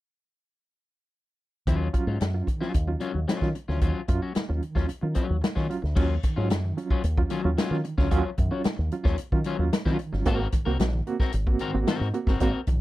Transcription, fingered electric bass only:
1.68 D#2
2.07 G#2
2.21 F#2
2.75 D#2
3.14 D#2
3.42 D#3
3.69 D2
3.82 D#2
4.09 F#2
4.36 muted fingered electric bass stroke
4.50 D#2
4.76 D#2
4.90 muted fingered electric bass stroke
5.03 D#3
5.30 D#2
5.56 D#3
5.83 D2
5.97 D#2
6.37 G#2
6.51 F#2
7.04 D#2
7.45 D#2
7.71 D#3
7.98 D2
8.12 D#2
8.39 F#2
8.66 muted fingered electric bass stroke
8.79 D#2
9.05 D#2
9.32 D#3
9.59 D#2
9.86 D#3
10.13 G1
10.26 G#1
10.66 C2
10.79 A#1
11.34 G#1
11.74 G#1
12.01 G#2
12.27 G1
12.41 G#1
12.68 A#1

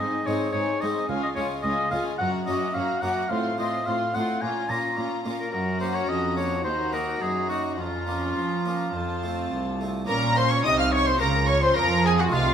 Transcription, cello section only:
0.26 G#2
0.53 G#2
0.82 G#2
1.09 C#2
1.36 C#2
1.64 C#2
1.92 C#2
2.20 F#2
2.47 F#2
2.75 F#2
3.02 F#2
3.30 A2
3.58 A2
3.86 A2
4.14 A2
4.42 A#2
4.69 A#2
4.97 A#2
5.25 A#2
5.53 F#2
6.09 F2
6.64 D#2
7.21 F#2
7.79 F2
8.36 F3
8.94 F2
9.52 C2
10.09 A#2
10.65 C3
11.21 C#3
11.77 F3
12.34 C3

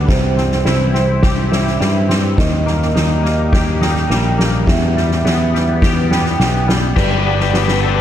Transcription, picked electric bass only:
0.09 C2
0.66 C2
1.81 G2
2.38 D#2
2.96 D#2
4.10 A#1
4.68 E2
5.25 E2
6.40 B1
6.97 G1

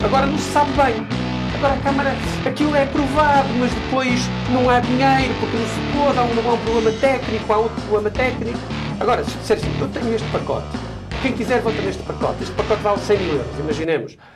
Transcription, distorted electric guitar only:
0.00 G2 D3 G3
0.36 F#2 C#3 F#3
0.75 D2 A2 D3
0.94 muted distorted electric guitar stroke
1.10 B2 F#3 B3
1.49 A2 E3 A3
1.68 D2 A2
1.87 D2 A2 D3
2.23 E2 B2 E3
2.43 muted distorted electric guitar stroke
2.60 D2 A2 D3
2.80 D2 A2
2.96 G2 D3 G3
3.33 F#2 C#3 F#3
3.71 D2 A2 D3
3.91 muted distorted electric guitar stroke
4.09 B2 F#3 B3
4.46 A2 E3 A3
4.66 D2 A2
4.83 D2 A2 D3
5.20 G2 D3 G3
5.56 A2 E3 A3
5.76 D2 A2 D3
5.95 E2 B2 E3
6.12 D2 A2 D3
6.29 B2 F#3 B3
6.47 A2 E3 A3
6.65 D2 A2 D3
7.22 D2 A2 D3
8.16 D2 A2 D3
8.70 D2 A2 D3
9.62 D2 A2 D3
10.21 D2 A2 D3
11.13 D2 A2 D3
11.67 D2 A2 D3
12.58 D2 A2 D3
13.15 D2 A2 D3

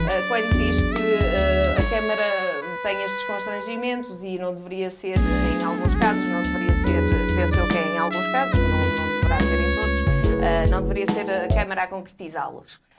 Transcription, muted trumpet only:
0.08 D5
0.92 E5
1.77 C#5
2.62 B4
5.17 G#4
5.67 A4
5.78 G#4
5.88 F#4
5.95 G#4
6.03 A4
6.84 B4
7.52 D5
8.10 E5
8.53 B4
9.23 C#5

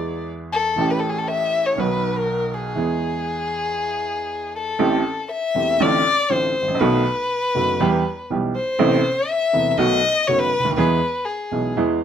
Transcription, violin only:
Already playing: D5
0.53 A4
0.91 B4
0.99 A4
1.09 G#4
1.18 A4
1.28 E5
1.66 C#5
1.80 B4
2.15 A#4
2.54 G#4
4.56 A4
5.31 E5
5.81 D5
6.31 C5
6.80 B4
8.56 C5
9.28 E5
9.71 E5
9.77 D#5
10.27 C#5
10.39 B4
10.76 B4
11.25 G#4

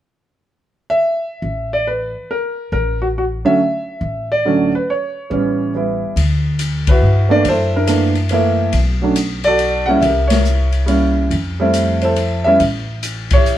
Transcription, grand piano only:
0.90 E5
1.73 D5
1.87 B4
2.31 A#4
2.72 A#4
3.02 F#4
3.18 F#4
3.45 D3 F#3 A3 C#4 E5
4.32 D5
4.45 D3 F#3 A3 C#4
4.75 B4
4.90 C#5
5.30 E3 G3 B3 C#4
5.75 E3 G3 B3 E4
6.89 E4 F#4 B4
7.29 E3 A3 A#3 D4 D5
7.48 E4 A4 C5
7.76 D4 E4 A#4
7.87 E3 A3 A#3 D4
8.31 E3 A3 A#3 E4
9.02 F#3 A3 C#4 D4
9.44 F#4 A4 D5
9.86 G3 A#3 C#4 E4 F#5
10.01 G4 E5
10.05 A#4
10.28 C#5
10.32 E4 A#4
10.86 G3 A#3 C#4 E4
11.60 G3 A3 C4 E4
12.02 E4 A4 C5
12.44 G3 B3 C#4 E4 E5
13.33 E4 G4 C#5

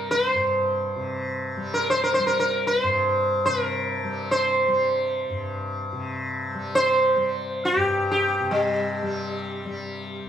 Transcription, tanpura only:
Already playing: G2 C3 G3
0.34 G2
0.96 C3
1.57 G3
2.19 G3
2.84 G2
3.46 C3
4.04 G3
4.68 G3
5.30 G2
5.93 C3
6.55 G3
7.16 G3
7.76 G2
8.40 C3
9.03 G3
9.66 G3

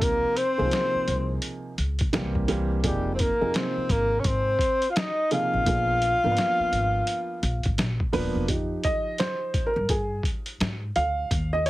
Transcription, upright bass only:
Already playing: C#2
0.59 C2
0.94 muted upright bass stroke
1.08 C2
1.78 C#2
2.13 C2
2.84 F1
3.42 F1
3.77 muted upright bass stroke
3.90 G#1
4.25 G#1
5.54 A1
5.66 A#1
6.24 G#1
6.59 muted upright bass stroke
6.72 G#1
7.43 A#1
7.66 G#1
7.78 A#1
8.13 D#1
8.35 E1
8.48 F2
9.76 G2
9.89 G2
10.61 G#2
10.96 D2
11.31 D#2

